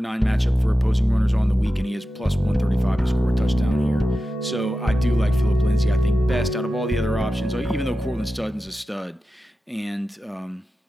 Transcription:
0.22 B1 D3
0.39 A3
0.60 B4
0.91 F#4
1.67 F#1
2.25 F#1
2.54 B1
2.98 B1
3.71 D2
4.00 B1
4.87 B1
6.06 C#5
6.33 F#1
6.91 F#1
7.21 B1
7.65 B1
8.37 D2
8.66 B1

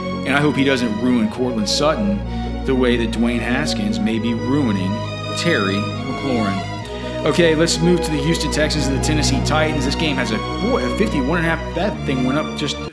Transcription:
Already playing: F#1 F#2 A#3 F#4 C#5 C#6
0.16 C#4 A#4
0.38 A#3 F#4 D#5 B5
0.62 C#4 A#4
0.85 A#3 F#4
1.09 C#4 A#4 A#5
1.32 A#1 A#2 A#3 F#4 C#5 G#5
1.56 C#4 A#4
1.79 A#3 F#4
2.02 C#4 A#4
2.25 A#3 F#4 A#4 F#5
2.48 C#4 A#4
2.71 A#3 F#4 A#5
2.94 C#4 A#4
3.16 A#3 F#4 D#5 F#5
3.41 C#4 A#4
3.65 A#3 F#4 C#5
3.91 C#4 A#4
4.14 G#1 G#2 B3 G#4 B4 B5
4.38 D#4 B4
4.62 B3 G#4 D#5
4.84 D#4 B4
5.05 B3 G#4 D#6
5.28 D#4 B4
5.50 B3 G#4
5.73 D#4 B4
5.94 B3 G#4 F5 C#6
6.15 D#4 B4
6.37 B3 G#4
6.59 D#4 B4 B5
6.80 B1 B2 B3 G#4 D#5 A#5
7.03 D#4 B4
7.26 B3 G#4
7.47 D#4 B4
7.69 B3 G#4 B4 G#5
7.91 D#4 B4
8.13 B3 G#4 B5
8.36 D#4 B4
8.56 B3 G#4 D#5 G#5
8.79 D#4 B4
9.01 B3 G#4 F5
9.23 D#4 B4
9.44 F#4 B4 D#5 A#5
9.65 D#4 A#4
9.86 F#4 B4 F5
10.07 D#4 A#4
10.28 F#4 B4 F#5 C#6
10.50 D#4 A#4
10.69 F#4 B4 C#5
10.90 D#4 A#4
11.10 F#4 B4 D#5 B5
11.33 D#4 A#4
11.54 F#4 B4
11.75 D#4 A#4 A#5
11.98 D2 D3 F4 A#4 F5 D6
12.19 D4 D5
12.40 F4 A#4
12.62 D4 D5
12.84 F4 A#4 F6

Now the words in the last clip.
And I hope he doesn't ruin Courtland Sutton the way that Dwayne Haskins may be ruining Terry McLaurin. Okay, let's move to the Houston Texans and the Tennessee Titans. This game has a boy a 51 and a half that thing went up just